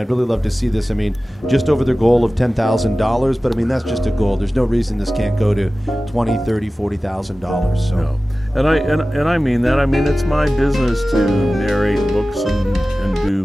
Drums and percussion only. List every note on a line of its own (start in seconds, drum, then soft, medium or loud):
10.06 ride soft
10.47 hi-hat pedal soft
10.47 ride medium
10.74 snare soft
10.74 ride soft
10.88 ride soft
11.14 snare soft
11.28 ride soft
11.68 hi-hat pedal soft
11.68 ride medium
11.95 snare soft
12.09 ride soft
12.49 ride soft
12.75 kick medium
12.75 ride medium
12.89 hi-hat pedal medium
13.16 ride medium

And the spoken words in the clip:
I'd really love to see this. I mean, just over their goal of $10,000. But I mean, that's just a goal. There's no reason this can't go to 20 30 $40,000. So No, and I and, and I mean that. I mean it's my business to narrate books and and do